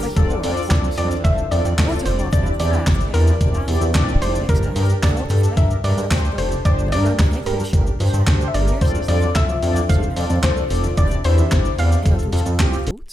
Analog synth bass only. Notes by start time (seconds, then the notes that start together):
0.17 F1
0.44 F2
0.71 C2
0.98 F2
1.25 F1
1.52 F2
1.65 F2
1.79 C2
2.06 F1
2.33 E1
2.60 E2
2.87 G1
3.14 E2
3.41 E1
3.68 E2
3.81 E2
3.95 A#1
4.22 F1
4.49 G1
4.76 G2
5.03 D2
5.30 G2
5.57 G1
5.84 G2
5.98 G2
6.11 D2
6.38 F1
6.65 G1
6.92 G2
7.19 D2
7.46 G2
7.73 G1
8.00 G2
8.14 G2
8.27 D2
8.54 G1
8.81 F1
9.08 F2
9.36 C2
9.62 F2
9.89 F1
10.16 F2
10.30 F2
10.43 C2
10.71 F1
10.98 E1
11.25 E2
11.52 G1
11.79 E2
12.06 F1
12.33 F2
12.46 F2
12.60 C2
12.87 F1